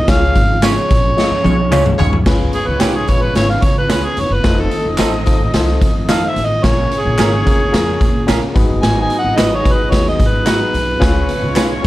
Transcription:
0.08 C#2 C#3 F3 C#4 F4 G#4 C#5 F5, kick, snare, closed hi-hat, tambourine
0.35 G#1, kick, closed hi-hat
0.62 G#3 C#4 F4 G#4 C#5, snare, clap, closed hi-hat, tambourine
0.90 A#1, kick, closed hi-hat, tambourine
1.17 G#3 C#4 F4 G#4 C#5 D#5, snare, tambourine
1.31 muted upright bass stroke
1.43 B1 G#3 C#4 F4 G#4 C#5, high tom, tambourine
1.71 C#2 G#3 C#4 F4 G#4 C#5, clap, mid tom, tambourine
1.86 mid tom
1.98 B1 G#3 C#4 F4 C#5, floor tom, tambourine
2.13 floor tom
2.25 C#2 C#3 G#3 B3 C#4 F4 G#4 B4 C#5, kick, snare, crash
2.53 G#4, closed hi-hat, tambourine
2.67 C#2 B4
2.80 B1 C#4 F4 G4 G#4 A#4 B4, snare, clap, closed hi-hat, tambourine
2.96 G#4
3.07 A#1 C#4 F4 G#4 B4 C#5, kick, closed hi-hat, tambourine
3.22 B4
3.35 G#1 C#4 F4 G#4 B4 C#5, snare, closed hi-hat, tambourine
3.50 F5, snare
3.62 C#3 C#5, kick, closed hi-hat, tambourine
3.78 B4
3.88 C#2 C#4 F4 G#4 B4, snare, clap, closed hi-hat, tambourine
4.05 G#4
4.17 F1 C#5, closed hi-hat, tambourine
4.30 F#1 B4
4.44 F1 D#3 A3 C4 D#4 F4 A4 C5 D#5, kick, snare, closed hi-hat, tambourine
4.60 A4
4.71 closed hi-hat, tambourine
4.86 F1
4.98 A1 C4 D#4 F4 A4 C5, snare, clap, closed hi-hat, tambourine
5.26 D#4 F4 A4 C5, kick, closed hi-hat, tambourine
5.40 A1
5.54 C2 D#4 F4 A4 C5, snare, closed hi-hat, tambourine
5.67 snare
5.81 F2, kick, closed hi-hat, tambourine
6.09 C4 D#4 F4 A4 C5 F5, snare, clap, closed hi-hat, tambourine
6.29 E5
6.36 A1, closed hi-hat, tambourine
6.45 D#5
6.63 A#1 A#2 C#3 A#3 C#4 F4 G#4 A#4 C#5, kick, snare, closed hi-hat, tambourine
6.91 closed hi-hat, tambourine
7.00 G#4
7.05 A#1
7.18 G#1 C#4 F4 G#4 A#4, snare, clap, closed hi-hat, tambourine
7.46 F1 C#4 F4 G#4 A#4, kick, closed hi-hat, tambourine
7.72 F2 C#4 F4 G#4 A#4, snare, closed hi-hat, tambourine
8.01 A#2, kick, closed hi-hat, tambourine
8.27 A#1 C#4 F4 G#4 A#4, snare, clap, closed hi-hat, tambourine
8.55 G#1 G#2 F#3 B3 D#4 F#4 G#4 B4 D#5, kick, closed hi-hat, tambourine
8.70 F#1
8.82 G#1 G#5, snare, closed hi-hat, tambourine
9.01 G#5
9.10 closed hi-hat, tambourine
9.19 F#5
9.24 G#1
9.36 G#1 D#4 F#4 G#4 B4 D#5, snare, clap, closed hi-hat, tambourine
9.55 C#5
9.64 B1 D#4 F#4 G#4 B4, kick, closed hi-hat, tambourine
9.73 B4
9.90 D#2 D#4 F#4 G#4 B4 C#5, kick, snare, closed hi-hat, tambourine
10.07 D#5, snare
10.20 G#2, kick, closed hi-hat, tambourine
10.28 B4
10.45 D#4 F#4 G#4 B4 A#5, snare, clap, closed hi-hat, tambourine
10.74 B1, closed hi-hat, tambourine
11.00 C#2 C#3 G#3 B3 C#4 F4 G#4 B4 C#5, kick, snare, closed hi-hat, tambourine
11.29 closed hi-hat
11.42 C#2
11.55 B1 C#4 F4 G#4 B4, snare, clap, closed hi-hat, tambourine
11.82 C#4 F4 G#4 B4

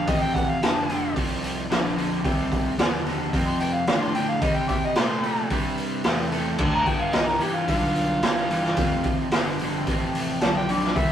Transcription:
Already playing: F5
0.07 A1 F2 C3 D#5, kick, open hi-hat
0.21 G5
0.35 F#5, kick, open hi-hat
0.50 F5
0.63 F1 F2 D3 A5, snare, open hi-hat
0.89 F2 D3, open hi-hat
1.16 C2 F2 C3, kick, open hi-hat
1.44 open hi-hat
1.69 A#1 F2 D3, snare, open hi-hat
1.97 F2 D3, open hi-hat
2.24 C2 F2 C3, kick, open hi-hat
2.52 kick, open hi-hat
2.79 D#2 F2 D3, snare, open hi-hat
3.06 F2 D3, open hi-hat
3.33 F2 C3, kick, open hi-hat
3.48 C6
3.60 G5, open hi-hat
3.74 F5
3.87 F2 A2 D3 F5, snare, open hi-hat
4.01 C6
4.14 F2 D3 G5, open hi-hat
4.29 F5
4.41 C3 G3 D#5, kick, open hi-hat
4.56 G5
4.68 D5 E5 G5, kick, open hi-hat
4.85 D#5
4.95 A#2 C3 A3 C6, snare, open hi-hat
5.23 C3 A3, open hi-hat
5.50 G2 C3 G3, kick, open hi-hat
5.78 open hi-hat
6.04 E2 C3 A3, snare, open hi-hat
6.32 C3 A3, open hi-hat
6.58 D2 G2 D3, kick, crash
6.75 A#5
6.86 G5, muted picked electric bass stroke, kick, open hi-hat
7.01 F5
7.13 C2 G2 E3 D#5, snare, open hi-hat
7.27 A#4
7.40 G2 E3 G4, muted picked electric bass stroke, open hi-hat
7.55 F4
7.68 B1 G2 D3 F4, kick, open hi-hat
7.96 open hi-hat
8.22 G1 G2 E3, snare, open hi-hat
8.51 G2 E3, open hi-hat
8.64 snare
8.77 F1 F2 C3, kick, open hi-hat
9.04 muted picked electric bass stroke, kick, open hi-hat
9.31 G1 F2 D3, snare, open hi-hat
9.59 F2 D3, open hi-hat
9.87 A1 F2 C3, kick, open hi-hat
10.15 open hi-hat
10.41 B1 F2 D3 A5, snare, open hi-hat
10.57 G5
10.69 F2 D3 D5, open hi-hat
10.84 snare
10.95 C2 C3 G3 E5, kick, open hi-hat

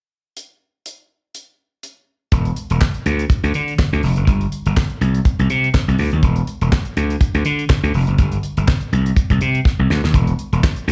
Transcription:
0.37 closed hi-hat
0.86 closed hi-hat
1.35 closed hi-hat
1.83 closed hi-hat
2.32 E1, kick, closed hi-hat
2.45 closed hi-hat
2.56 closed hi-hat
2.70 E1, closed hi-hat
2.81 kick, snare, clap
2.94 closed hi-hat
3.06 D2, closed hi-hat
3.19 closed hi-hat
3.30 kick, closed hi-hat
3.43 D2, closed hi-hat
3.54 D3, closed hi-hat
3.68 closed hi-hat
3.79 kick, snare, clap
3.93 D2, closed hi-hat
4.03 F1, snare, open hi-hat
4.16 F#1, closed hi-hat
4.27 G1, kick, closed hi-hat
4.41 closed hi-hat
4.52 closed hi-hat
4.66 G1, closed hi-hat
4.77 kick, snare, clap
4.90 closed hi-hat
5.01 C2, closed hi-hat
5.14 closed hi-hat
5.25 kick, closed hi-hat
5.39 C2, closed hi-hat
5.50 C3, closed hi-hat
5.64 closed hi-hat
5.74 kick, snare, clap
5.88 C2, closed hi-hat
5.98 D2, open hi-hat
6.12 D#2, closed hi-hat
6.23 E1, kick, closed hi-hat
6.36 closed hi-hat
6.47 closed hi-hat
6.61 E1, closed hi-hat
6.72 kick, snare, clap
6.85 closed hi-hat
6.97 D2, closed hi-hat
7.10 closed hi-hat
7.21 kick, closed hi-hat
7.34 D2, closed hi-hat
7.45 D3, closed hi-hat
7.59 closed hi-hat
7.70 kick, snare, clap
7.83 D2, closed hi-hat
7.94 F1, open hi-hat
8.07 F#1, closed hi-hat
8.18 G1, kick, closed hi-hat
8.32 closed hi-hat
8.43 closed hi-hat
8.57 G1, closed hi-hat
8.68 kick, snare, clap
8.81 closed hi-hat
8.93 C2, closed hi-hat
9.06 closed hi-hat
9.16 kick, closed hi-hat
9.30 C2, kick, closed hi-hat
9.41 C3, closed hi-hat
9.55 closed hi-hat
9.65 kick, snare
9.79 C2
9.90 D2, snare
10.04 D#2, snare
10.14 E1, kick, closed hi-hat
10.27 closed hi-hat
10.39 closed hi-hat
10.53 E1, closed hi-hat
10.63 kick, snare, clap
10.76 closed hi-hat
10.88 D2, closed hi-hat

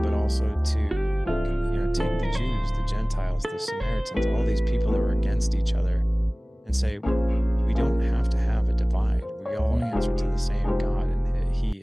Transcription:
Already playing: D2 F3 A3 C4 E4 G4 D#5
0.19 C2
0.55 D2
0.91 G1 G4
1.25 D1 F3 C4 D4 F4 E5
1.30 A4
1.97 E3 C4 D4 E4 A4
2.01 F3 C5
2.23 A#4
2.35 C5
3.45 A4
3.68 A#4
3.80 F1 C5
4.14 A1 A3 C4 E4 G4 B4
4.19 B4
4.87 A3 B3 E4 G4
4.92 C4 B4
6.69 C2
7.03 A#1 A#3 C#4 F4 G#4
7.08 C5
7.75 A#3 C#4 F4 G#4
7.80 A#4
9.22 C5
9.46 C#5
9.59 C#2
9.82 F5
9.93 F1 G#3 D#4 F4 G4
9.97 C5
10.64 G#3 D#4 F4 G4
10.69 C5

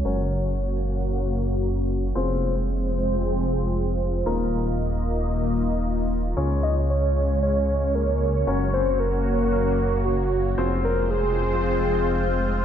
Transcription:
Already playing: C#4 C#5
0.05 F#1 A#3 C#4 F#4 A#4 C#5
2.15 F1 G#3 C4 F4 G#4 C5
4.26 D#1 A#3 D#4 F4 A#4 D#5
6.37 C#2 G#3 C#4 F4 G#4 C#5
6.63 D#5
6.90 C#5
7.43 C#5
7.95 A#4
8.47 F#1 A#3 C#4 F#4 A#4 C#5
8.73 C5
9.00 A#4
9.52 A#4
10.05 F#4
10.58 F1 G#3 C4 F4 G#4 C5
10.85 A#4
11.11 G#4
11.63 G#4

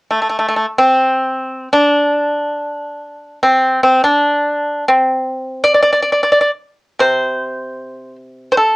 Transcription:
0.11 A3
0.22 A3
0.29 A3
0.39 A3
0.48 A3
0.56 A3
0.78 C4
1.73 D4
3.43 C4
3.83 C4
4.04 D4
4.88 C4
5.64 D5
5.74 D5
5.83 D5
5.93 D5
6.03 D5
6.12 D5
6.23 D5
6.32 D5
6.41 D5
7.00 C3 C5
8.52 C5
8.57 A4

